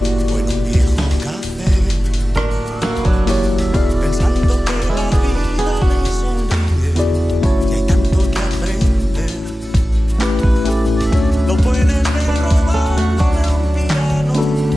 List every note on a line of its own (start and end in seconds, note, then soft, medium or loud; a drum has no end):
0.00 0.70 F#1 loud
0.00 1.08 A#3 medium
0.00 1.09 E4 medium
0.00 1.09 F#4 medium
0.00 1.10 G4 medium
0.00 1.13 D5 loud
0.05 closed hi-hat medium
0.28 closed hi-hat medium
0.50 closed hi-hat medium
0.73 1.18 C#2 loud
0.73 kick medium
0.73 closed hi-hat medium
0.98 snare loud
0.98 closed hi-hat medium
1.20 closed hi-hat soft
1.43 closed hi-hat medium
1.67 2.37 F#1 loud
1.67 kick medium
1.67 closed hi-hat soft
1.90 closed hi-hat medium
2.14 closed hi-hat medium
2.36 2.58 G1 loud
2.36 2.80 D4 medium
2.36 2.79 A#4 medium
2.36 cross-stick loud
2.82 3.04 A#3 medium
2.82 3.04 F#4 medium
2.82 snare loud
2.82 closed hi-hat medium
3.05 3.71 F#1 medium
3.05 3.71 F#3 medium
3.05 3.71 D4 medium
3.05 kick medium
3.05 closed hi-hat soft
3.26 3.65 A#3 medium
3.26 3.65 E4 medium
3.26 3.66 F#4 medium
3.26 3.66 G4 medium
3.26 3.67 C#5 loud
3.26 open hi-hat medium
3.72 4.18 E1 loud
3.72 5.23 B3 medium
3.72 5.24 E4 medium
3.72 5.24 F#4 medium
3.72 5.25 G#4 medium
3.72 5.25 D5 medium
3.72 kick loud
3.72 closed hi-hat medium
4.20 5.09 E1 loud
4.20 kick medium
4.20 closed hi-hat soft
4.36 closed hi-hat soft
4.43 kick medium
4.51 closed hi-hat soft
4.66 clap loud
4.66 closed hi-hat medium
4.82 closed hi-hat medium
4.89 5.12 G#3 medium
4.89 5.11 E4 medium
4.97 closed hi-hat medium
5.12 5.79 E1 loud
5.12 5.35 B3 medium
5.12 5.34 G#4 medium
5.12 kick loud
5.12 closed hi-hat medium
5.35 5.58 D4 medium
5.35 5.57 B4 medium
5.59 5.81 B3 medium
5.59 5.81 G#4 medium
5.59 closed hi-hat medium
5.82 6.48 E1 loud
5.82 7.16 F#4 medium
5.82 kick loud
6.05 closed hi-hat medium
6.51 7.40 E2 loud
6.51 clap loud
6.51 closed hi-hat medium
6.95 7.34 B3 medium
6.95 7.34 E4 medium
6.95 7.35 F#4 medium
6.95 7.35 G#4 medium
6.95 7.36 D5 medium
6.95 closed hi-hat medium
7.41 7.88 F#1 loud
7.41 8.93 A3 medium
7.41 8.93 C#4 medium
7.41 8.94 E4 medium
7.41 8.94 F#4 medium
7.41 8.95 C#5 loud
7.41 kick loud
7.41 closed hi-hat medium
7.89 8.78 F#1 loud
7.89 kick medium
7.89 closed hi-hat soft
8.05 closed hi-hat soft
8.12 kick medium
8.20 closed hi-hat medium
8.35 clap loud
8.35 closed hi-hat medium
8.51 closed hi-hat medium
8.66 closed hi-hat medium
8.81 9.26 F#1 loud
8.81 kick loud
8.81 closed hi-hat medium
9.28 closed hi-hat medium
9.74 10.41 A1 loud
9.74 kick medium
9.74 closed hi-hat medium
10.18 10.57 A3 medium
10.18 10.57 C#4 medium
10.18 10.58 E4 medium
10.18 10.58 G4 medium
10.18 clap loud
10.18 closed hi-hat medium
10.22 10.59 B4 loud
10.43 11.10 A1 loud
10.43 kick medium
10.64 11.03 A3 medium
10.64 11.03 C#4 medium
10.64 11.04 E4 medium
10.64 11.04 G4 medium
10.64 11.05 A4 medium
10.64 closed hi-hat medium
11.11 11.57 D2 loud
11.11 12.62 A3 medium
11.11 12.62 C#4 medium
11.11 12.63 D4 medium
11.11 12.63 F#4 medium
11.11 12.64 C#5 loud
11.11 kick loud
11.11 closed hi-hat medium
11.58 11.81 D2 loud
11.58 kick medium
11.58 closed hi-hat soft
11.74 closed hi-hat soft
11.82 12.48 D2 loud
11.82 kick medium
11.89 closed hi-hat soft
12.05 clap loud
12.05 closed hi-hat medium
12.20 closed hi-hat medium
12.28 12.72 D4 medium
12.28 12.72 B4 medium
12.36 closed hi-hat medium
12.50 12.99 D2 loud
12.50 kick loud
12.50 closed hi-hat medium
12.74 12.96 C#4 medium
12.74 12.96 A4 medium
12.97 13.19 E2 medium
12.97 13.19 A3 medium
12.97 13.19 F#4 medium
12.97 closed hi-hat medium
13.20 13.87 D2 loud
13.20 14.55 F#3 medium
13.20 14.55 D4 medium
13.20 kick loud
13.44 closed hi-hat medium
13.89 14.76 D3 loud
13.89 clap loud
13.89 closed hi-hat medium
14.34 14.72 A3 medium
14.34 14.73 C#4 medium
14.34 14.73 D4 medium
14.34 14.74 F#4 medium
14.34 closed hi-hat medium
14.38 14.74 A4 medium